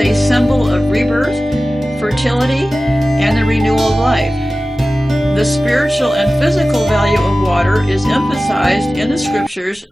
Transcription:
0.00 0.46 G1 loud
0.00 0.33 B3 medium
0.00 1.23 D4 medium
0.05 2.18 G2 medium
0.05 0.63 G4 medium
0.05 0.60 D5 medium
0.34 0.93 B3 medium
0.49 1.48 G1 medium
0.64 2.41 G4 medium
0.64 2.09 D5 medium
0.95 1.51 B3 medium
1.23 1.81 D4 medium
1.52 2.07 D2 medium
1.52 2.18 B3 soft
1.82 2.44 D4 medium
2.11 2.83 C2 medium
2.11 2.39 C3 medium
2.41 4.78 C3 medium
2.41 3.01 G4 medium
2.71 3.30 D4 medium
2.71 3.32 E5 medium
2.87 3.27 C2 medium
3.01 4.79 G4 medium
3.30 3.85 G1 medium
3.30 3.60 D4 medium
3.30 3.62 A5 medium
3.60 3.78 D4 medium
3.60 4.19 G5 medium
3.78 4.18 E4 soft
3.89 4.74 G1 medium
3.89 4.50 D4 medium
4.19 5.97 E4 medium
4.19 4.25 G5 medium
4.24 4.75 F#5 medium
4.50 5.09 D4 medium
4.78 5.20 C2 medium
4.78 7.16 C3 medium
4.78 5.39 G4 soft
4.78 5.07 E5 medium
5.10 5.68 D4 medium
5.10 6.90 D5 loud
5.23 6.22 C2 medium
5.39 7.17 G4 medium
5.68 6.27 D4 medium
5.98 6.56 E4 medium
6.27 6.82 C2 medium
6.27 6.57 D4 soft
6.57 6.74 D4 medium
6.74 7.23 E4 soft
6.87 7.13 F#1 medium
6.87 7.45 D4 soft
6.87 7.79 B5 medium
7.16 7.58 G1 loud
7.16 9.47 G2 medium
7.16 7.75 G4 medium
7.45 8.04 B3 medium
7.62 8.01 G1 medium
7.75 9.47 G4 medium
8.04 8.60 D2 medium
8.04 8.63 B3 medium
8.04 8.32 B5 loud
8.33 8.94 D4 medium
8.33 8.90 G5 medium
8.63 9.47 D2 medium
8.63 9.23 B3 medium
8.95 9.47 D4 medium
9.24 9.47 B3 medium
9.24 9.47 G5 medium

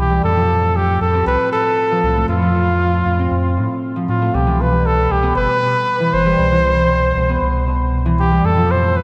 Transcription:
0.00 0.21 C2 loud
0.00 0.29 B2 medium
0.00 1.20 B3 loud
0.00 0.23 G4 medium
0.10 0.29 G3 loud
0.23 0.98 F2 loud
0.23 0.49 A2 medium
0.23 0.78 A4 loud
0.37 1.90 F3 loud
0.50 1.00 A2 medium
0.63 2.16 A3 medium
0.77 1.01 G4 loud
1.01 1.23 F2 medium
1.01 1.52 A2 medium
1.01 1.25 A4 medium
1.14 3.19 C4 loud
1.26 1.37 C2 medium
1.26 1.51 B4 loud
1.52 2.03 A2 medium
1.52 2.25 A4 loud
1.91 2.40 F3 loud
2.03 2.25 C2 medium
2.03 2.28 A2 medium
2.16 2.67 A3 loud
2.29 3.03 F2 loud
2.29 2.54 A2 medium
2.29 3.79 F4 medium
2.42 3.95 F3 loud
2.55 3.05 A2 medium
2.68 4.21 A3 medium
3.06 3.28 F2 medium
3.06 3.56 A2 medium
3.19 4.40 C4 loud
3.31 3.59 F2 loud
3.57 4.07 A2 medium
3.57 3.68 A2 medium
3.96 4.39 F3 loud
4.08 4.30 A2 medium
4.08 4.39 A2 medium
4.08 4.36 F4 medium
4.22 7.54 A3 medium
4.34 5.08 C2 loud
4.34 4.59 B2 medium
4.34 4.62 G4 medium
4.47 4.65 E3 loud
4.60 5.09 B2 medium
4.60 4.88 B4 medium
4.72 6.24 G3 medium
4.86 5.13 A4 loud
5.11 5.33 C2 medium
5.11 5.60 B2 medium
5.11 5.35 G4 medium
5.23 7.29 B3 loud
5.36 5.47 G1 medium
5.36 6.15 B4 loud
5.62 6.12 B2 medium
6.00 6.19 E3 loud
6.13 6.35 G1 medium
6.13 6.38 B2 medium
6.13 7.67 C5 loud
6.26 6.77 G3 loud
6.39 7.13 C2 loud
6.39 6.64 B2 medium
6.52 6.70 E3 loud
6.65 7.16 B2 medium
6.79 8.30 G3 medium
7.16 7.38 C2 medium
7.16 7.66 B2 medium
7.29 9.03 B3 loud
7.42 8.41 C2 loud
7.68 8.18 B2 medium
8.06 8.24 E3 loud
8.19 8.50 B2 medium
8.19 8.47 G4 medium
8.31 8.50 G3 medium
8.44 9.03 F2 loud
8.44 8.69 A2 medium
8.44 8.73 A4 medium
8.57 9.03 F3 loud
8.70 9.03 A2 medium
8.70 8.98 C5 medium
8.82 9.03 A3 medium
8.97 9.03 B4 loud

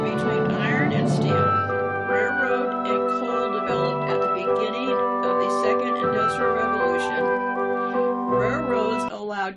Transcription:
0.00 0.07 D3 medium
0.00 0.95 F#3 medium
0.00 0.91 A3 medium
0.00 0.95 D4 medium
0.00 0.91 A4 medium
0.00 0.96 D5 medium
0.00 0.84 B5 loud
0.06 1.14 D2 medium
0.06 0.46 E2 medium
0.06 0.14 D3 medium
0.06 0.26 A3 medium
0.06 0.26 F#4 medium
0.06 0.26 D5 medium
0.06 0.92 F#6 medium
0.15 0.21 D3 medium
0.22 0.29 D3 medium
0.22 0.47 D4 soft
0.22 0.46 A4 medium
0.22 0.47 A4 soft
0.22 0.46 F#5 medium
0.30 0.38 D3 medium
0.39 0.45 D3 medium
0.46 0.88 F#2 medium
0.46 0.53 D3 medium
0.46 0.65 A3 medium
0.46 0.65 F#4 medium
0.46 0.66 D5 medium
0.54 0.61 D3 medium
0.62 0.68 D3 medium
0.62 0.87 D4 medium
0.62 0.87 A4 medium
0.62 0.87 A4 soft
0.62 0.87 F#5 medium
0.70 0.76 D3 medium
0.78 0.84 D3 loud
0.85 1.29 A2 medium
0.85 0.92 D3 loud
0.85 1.08 A3 medium
0.85 1.07 F#4 medium
0.85 1.08 F#4 medium
0.85 1.08 D5 soft
0.93 1.01 D3 loud
1.02 1.08 D3 loud
1.07 1.16 D3 loud
1.07 1.28 D4 soft
1.07 1.28 A4 medium
1.07 1.28 A4 soft
1.07 1.28 F#5 soft
1.17 1.25 D3 loud
1.28 2.28 G1 medium
1.28 2.28 G2 medium
1.28 2.46 G2 medium
1.28 3.66 G3 medium
1.28 1.45 B3 medium
1.28 3.65 B3 medium
1.28 1.44 G4 medium
1.28 2.46 G5 medium
1.28 1.71 E6 loud
1.68 1.84 B3 medium
1.68 1.85 G4 medium
1.68 2.12 D6 medium
2.09 2.25 B3 medium
2.09 2.39 B3 medium
2.09 2.25 G4 medium
2.09 2.40 G4 medium
2.09 2.40 G5 medium
2.09 2.51 F#6 loud
2.49 2.65 B3 medium
2.49 2.65 G4 medium
2.49 4.90 E5 medium
2.49 3.29 E6 medium
2.89 3.05 B3 medium
2.89 3.05 G4 medium
3.28 3.44 B3 medium
3.28 3.59 B3 medium
3.28 3.46 G4 medium
3.28 3.59 G4 medium
3.28 3.59 G5 medium
3.28 3.71 D6 medium
3.68 4.66 D2 medium
3.68 4.85 G3 medium
3.68 3.84 B3 medium
3.68 4.85 B3 medium
3.68 3.85 G4 medium
3.68 4.11 B5 medium
4.07 4.23 B3 medium
4.07 4.24 G4 medium
4.07 4.50 E6 loud
4.47 4.63 B3 medium
4.47 4.77 B3 medium
4.47 4.63 G4 medium
4.47 4.78 G4 medium
4.47 4.78 G5 medium
4.47 4.87 D6 medium
4.86 6.00 G3 medium
4.86 5.02 B3 medium
4.86 6.00 B3 medium
4.86 5.02 G4 medium
4.86 6.02 D5 medium
4.86 5.28 B5 medium
5.24 5.40 B3 medium
5.24 5.42 G4 medium
5.24 5.67 C6 medium
5.63 5.79 B3 medium
5.63 5.93 B3 medium
5.63 5.80 G4 medium
5.63 5.93 G4 medium
5.63 5.93 G5 medium
5.63 6.05 D6 loud
6.01 6.97 E1 medium
6.01 6.97 E2 medium
6.01 7.17 G3 medium
6.01 6.17 B3 medium
6.01 7.16 B3 medium
6.01 6.19 G4 medium
6.01 8.00 G5 medium
6.01 6.43 E6 loud
6.40 6.56 B3 medium
6.40 6.57 G4 medium
6.40 6.82 D6 loud
6.79 6.95 B3 medium
6.79 7.08 B3 medium
6.79 6.96 G4 medium
6.79 7.09 G4 medium
6.79 7.09 G5 medium
6.79 7.01 C6 medium
6.99 7.17 A5 loud
7.17 9.09 G3 medium
7.17 7.33 B3 medium
7.17 9.09 B3 medium
7.17 7.34 G4 medium
7.17 7.57 B5 loud
7.56 7.72 B3 medium
7.56 7.72 G4 medium
7.56 7.96 D6 loud
7.93 8.22 B3 medium
7.93 8.10 B3 medium
7.93 8.09 G4 medium
7.93 8.22 G4 medium
7.93 8.22 G5 medium
7.93 8.45 C6 medium
8.31 9.09 B1 medium
8.31 9.09 B2 medium
8.31 8.47 B3 medium
8.31 8.47 G4 medium
8.31 9.09 E5 loud
8.69 8.86 B3 medium
8.69 8.86 G4 medium
8.69 9.09 B5 loud

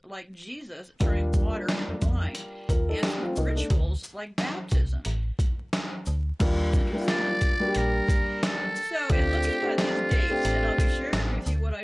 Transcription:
1.00 1.52 D#2 loud
1.00 3.66 G3 medium
1.00 2.66 A#3 medium
1.00 2.66 D4 medium
1.00 2.67 F4 medium
1.00 kick loud
1.00 closed hi-hat medium
1.33 kick medium
1.33 shaker medium
1.69 snare medium
1.69 closed hi-hat medium
1.88 1.94 F2 soft
2.02 2.28 F2 medium
2.02 kick medium
2.02 closed hi-hat soft
2.02 shaker soft
2.35 closed hi-hat medium
2.69 2.95 D#2 medium
2.69 2.88 F4 soft
2.69 2.88 A#4 medium
2.69 kick medium
2.69 closed hi-hat soft
2.69 shaker soft
2.89 3.03 D#4 soft
2.89 3.02 A4 medium
3.03 3.22 D4 medium
3.03 3.21 G4 medium
3.03 snare loud
3.03 closed hi-hat medium
3.23 3.37 C4 medium
3.23 3.36 F4 medium
3.36 3.63 C2 medium
3.36 3.56 A#3 soft
3.36 3.55 D#4 medium
3.36 shaker soft
3.56 3.70 A3 soft
3.56 3.70 D4 medium
3.70 3.96 D2 loud
3.70 kick loud
3.70 closed hi-hat medium
4.03 shaker medium
4.38 snare medium
4.38 closed hi-hat medium
4.71 4.97 C2 medium
4.71 kick medium
4.71 closed hi-hat soft
4.71 shaker soft
5.05 5.31 A1 loud
5.05 closed hi-hat medium
5.39 kick medium
5.39 closed hi-hat soft
5.39 shaker soft
5.73 snare loud
5.73 closed hi-hat medium
6.06 6.32 D2 medium
6.06 shaker soft
6.39 6.81 D#2 loud
6.39 6.85 G3 medium
6.39 6.85 A#3 medium
6.39 6.86 D4 medium
6.39 6.86 F4 medium
6.39 kick loud
6.39 closed hi-hat medium
6.39 crash medium
6.73 kick medium
6.73 shaker medium
6.93 7.50 G3 medium
6.93 7.50 A#3 medium
6.93 7.50 D4 medium
6.93 6.99 E4 medium
7.01 7.54 F4 medium
7.08 7.79 D5 loud
7.08 snare loud
7.08 closed hi-hat medium
7.41 kick medium
7.41 closed hi-hat soft
7.41 shaker soft
7.60 8.74 G3 medium
7.60 8.75 A#3 medium
7.60 8.75 D4 medium
7.60 7.67 F#4 medium
7.68 8.79 G4 medium
7.75 8.01 A#1 medium
7.75 8.44 A#4 medium
7.75 closed hi-hat medium
8.09 kick medium
8.09 closed hi-hat medium
8.09 shaker medium
8.43 9.07 A4 medium
8.43 snare loud
8.43 closed hi-hat medium
8.76 shaker soft
9.09 9.50 D2 loud
9.09 9.55 A3 medium
9.09 9.55 C4 medium
9.09 9.55 D4 medium
9.09 9.55 F4 medium
9.09 9.74 G4 medium
9.09 kick loud
9.09 closed hi-hat medium
9.43 shaker medium
9.62 10.19 A3 medium
9.62 10.19 C4 medium
9.62 10.20 D4 medium
9.62 10.20 G4 medium
9.78 11.43 F4 medium
9.78 snare loud
9.78 closed hi-hat medium
10.11 kick medium
10.11 closed hi-hat soft
10.11 shaker soft
10.30 11.44 A3 medium
10.30 11.45 C4 medium
10.30 11.45 D4 medium
10.30 11.45 G4 medium
10.45 10.70 A1 loud
10.45 closed hi-hat medium
10.78 kick medium
10.78 closed hi-hat soft
10.78 shaker medium
11.13 11.38 A1 loud
11.13 snare loud
11.13 closed hi-hat medium
11.46 11.72 D2 loud
11.46 shaker soft

